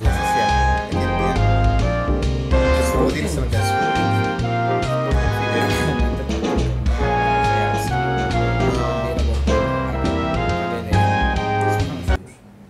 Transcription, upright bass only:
0.05 F2
0.48 C2
0.77 muted upright bass stroke
0.91 F1
1.35 G#1
1.79 A#1
2.07 muted upright bass stroke
2.22 C2
2.65 D2
2.94 muted upright bass stroke
3.09 F2
3.23 D2
3.37 A#1
3.52 G2
3.81 muted upright bass stroke
3.95 G#2
4.24 muted upright bass stroke
4.38 A#2
4.82 C3
5.25 G#2
5.69 D#2
5.99 muted upright bass stroke
6.13 C#2
6.42 muted upright bass stroke
6.56 B1
6.86 muted upright bass stroke
7.00 A#1
7.43 G#1
7.86 C2
8.30 A#1
8.73 C2
9.17 C#2
9.60 C2
10.04 E2
10.19 C2
10.33 A#1
10.48 F2
10.92 G2
11.21 muted upright bass stroke
11.35 G#2
11.78 F2

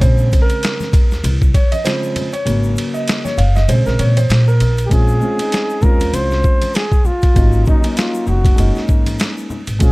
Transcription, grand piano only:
0.00 C#3 G#3 C4 C5
0.42 A#4
1.54 C#5
1.72 D#5
1.84 C#3 F3 G#3 C4 C5
2.33 C#5
2.45 C#3 F#3 A#3
2.94 D#5
3.25 C#5
3.38 F5
3.56 D#5
3.69 C#3 G#3 C4 C5
3.86 A#4
3.99 C#5
4.17 C5
4.48 A#4
4.89 G#3 C4 C#4 F4
5.20 G#3 C4 C#4 F4
5.38 G#3 C4 C#4 D#4
5.81 G#3 C4 C#4 F4
7.34 F#3 A#3 C#4 D#4
7.65 F#3 A#3 C#4 D#4
7.81 F#3 A#3 C#4 D#4
8.56 G#3 A#3 C#4 D#4
9.79 G#3 C4 C#4 F4

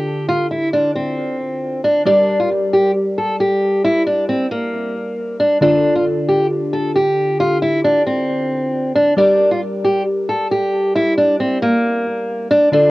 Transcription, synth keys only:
Already playing: D3 D4 F4 A4
2.05 G3 G4 A#4 D5
5.61 D3 D4 F4 A4
9.17 G3 G4 A#4 D5
12.72 D3 D4 F4 A4

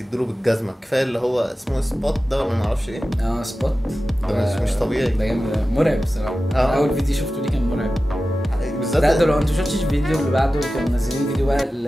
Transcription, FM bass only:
1.67 F#1
1.91 E1
2.40 F#2
3.02 F#1
3.61 F#1
3.85 E1
4.23 F#2
4.58 F#1
4.82 A1
4.96 F#1
5.30 F#1
5.54 F#1
5.78 E1
6.27 F#2
6.89 F#1
7.48 F#1
7.72 E1
8.10 F#2
9.17 F#1
9.41 F#1
9.66 E1
10.14 F#2
10.76 F#1
11.35 F#1
11.59 E1

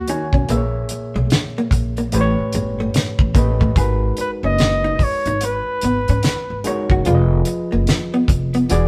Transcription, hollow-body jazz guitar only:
0.10 D#4
0.34 C#4
0.50 A#3
0.91 muted hollow-body jazz guitar stroke
1.16 G#3
1.58 A#3
1.73 muted hollow-body jazz guitar stroke
1.98 A#3
2.14 muted hollow-body jazz guitar stroke
2.55 G#3
2.80 A3
2.96 muted hollow-body jazz guitar stroke
3.35 A#3
3.61 A3
3.77 G#4
4.18 muted hollow-body jazz guitar stroke
4.44 C#4
4.84 D#4
5.01 muted hollow-body jazz guitar stroke
5.27 D#4
5.43 muted hollow-body jazz guitar stroke
5.84 B3
6.10 C#4
6.24 muted hollow-body jazz guitar stroke
6.67 D#4
6.91 F#4
7.06 F4
7.47 muted hollow-body jazz guitar stroke
7.72 A#3
8.14 B3
8.30 muted hollow-body jazz guitar stroke
8.55 B3
8.70 muted hollow-body jazz guitar stroke

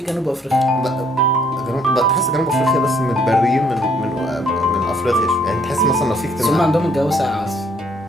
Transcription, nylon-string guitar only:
0.50 C3
0.84 E4
1.18 G4
1.52 E4
1.86 G4
2.19 E4
2.52 C3
2.85 C4
3.18 E4
3.51 C4
3.83 E4
4.17 C4
4.48 F2
4.82 F3
5.15 A3
5.47 F3
5.80 A3
6.13 F3
6.45 G2
6.79 G3
7.13 E4
7.46 G3
7.79 G2

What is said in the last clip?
جنوب أفريقيا. جنوب بتحس جنوب أفريقيا بس متبريين من من من أفريقيا شوية. يعني تحس مثلا لو في بس هم اجتماع عندهم الجو ساقع أصلا.